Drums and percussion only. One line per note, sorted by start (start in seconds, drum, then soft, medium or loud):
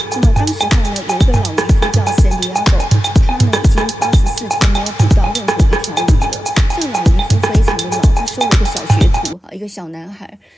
0.12 cabasa soft
0.12 low woodblock soft
0.23 kick loud
0.23 cabasa medium
0.36 mid tom medium
0.36 cabasa soft
0.36 low woodblock medium
0.47 closed hi-hat medium
0.60 cabasa soft
0.60 claves medium
0.60 low woodblock medium
0.72 kick loud
0.72 clap loud
0.72 cabasa medium
0.85 closed hi-hat soft
0.85 cabasa soft
0.85 low woodblock soft
0.96 closed hi-hat medium
1.09 cabasa soft
1.09 low woodblock medium
1.20 kick loud
1.20 cabasa medium
1.20 claves medium
1.34 mid tom medium
1.34 cabasa soft
1.34 low woodblock medium
1.45 closed hi-hat medium
1.58 cross-stick medium
1.58 cabasa soft
1.58 low woodblock soft
1.69 kick loud
1.69 cabasa medium
1.82 cross-stick medium
1.82 cabasa soft
1.82 claves medium
1.82 low woodblock medium
1.94 closed hi-hat medium
1.94 mid tom medium
2.07 cabasa soft
2.07 low woodblock medium
2.18 kick loud
2.18 cabasa medium
2.31 cabasa soft
2.31 low woodblock soft
2.42 closed hi-hat medium
2.42 claves medium
2.56 cabasa soft
2.56 low woodblock medium
2.67 kick loud
2.67 clap loud
2.67 cabasa medium
2.80 closed hi-hat soft
2.80 cabasa soft
2.80 low woodblock medium
2.91 closed hi-hat medium
2.91 mid tom loud
3.04 cabasa soft
3.04 claves medium
3.04 low woodblock soft
3.16 kick loud
3.16 cabasa medium
3.29 low woodblock medium
3.40 closed hi-hat medium
3.40 mid tom medium
3.53 cross-stick medium
3.53 cabasa soft
3.53 claves medium
3.53 low woodblock soft
3.64 kick loud
3.64 cabasa medium
3.78 cross-stick medium
3.78 cabasa soft
3.78 low woodblock medium
3.89 closed hi-hat medium
4.02 cabasa soft
4.02 low woodblock medium
4.13 kick loud
4.13 cabasa medium
4.13 claves medium
4.26 cabasa soft
4.26 low woodblock soft
4.38 closed hi-hat medium
4.51 cabasa soft
4.51 low woodblock medium
4.62 kick loud
4.62 clap loud
4.62 cabasa medium
4.75 closed hi-hat soft
4.75 cabasa soft
4.75 claves medium
4.75 low woodblock medium
4.86 closed hi-hat medium
4.99 mid tom medium
4.99 cabasa soft
4.99 low woodblock soft
5.11 kick loud
5.11 cabasa medium
5.24 low woodblock medium
5.35 closed hi-hat medium
5.35 claves medium
5.48 cross-stick medium
5.48 cabasa soft
5.48 low woodblock medium
5.60 kick loud
5.60 cabasa medium
5.73 cross-stick medium
5.73 cabasa soft
5.73 low woodblock soft
5.84 closed hi-hat loud
5.97 cabasa soft
5.97 claves medium
5.97 low woodblock medium
6.08 kick loud
6.08 mid tom loud
6.08 cabasa medium
6.22 cabasa soft
6.22 low woodblock medium
6.33 closed hi-hat loud
6.46 cabasa soft
6.46 low woodblock soft
6.57 kick loud
6.57 clap loud
6.57 cabasa medium
6.57 claves medium
6.70 closed hi-hat soft
6.70 cabasa soft
6.70 low woodblock medium
6.81 closed hi-hat loud
6.95 cabasa soft
6.95 low woodblock medium
7.06 kick loud
7.06 cabasa soft
7.19 claves medium
7.19 low woodblock soft
7.30 closed hi-hat loud
7.30 mid tom medium
7.43 cross-stick medium
7.43 cabasa soft
7.43 low woodblock medium
7.55 kick loud
7.55 cabasa medium
7.68 cross-stick medium
7.68 cabasa soft
7.68 low woodblock medium
7.79 closed hi-hat loud
7.79 claves medium
7.92 cabasa soft
7.92 low woodblock soft
8.03 kick loud
8.03 cabasa medium
8.16 cabasa soft
8.16 low woodblock medium
8.28 closed hi-hat loud
8.41 cabasa soft
8.41 claves medium
8.41 low woodblock medium
8.52 kick loud
8.52 clap loud
8.52 cabasa medium
8.65 closed hi-hat soft
8.65 cabasa soft
8.65 low woodblock soft
8.77 closed hi-hat loud
8.90 mid tom medium
8.90 cabasa soft
8.90 low woodblock medium
9.01 kick loud
9.01 cabasa soft
9.01 claves medium
9.14 cabasa soft
9.14 low woodblock medium
9.25 closed hi-hat medium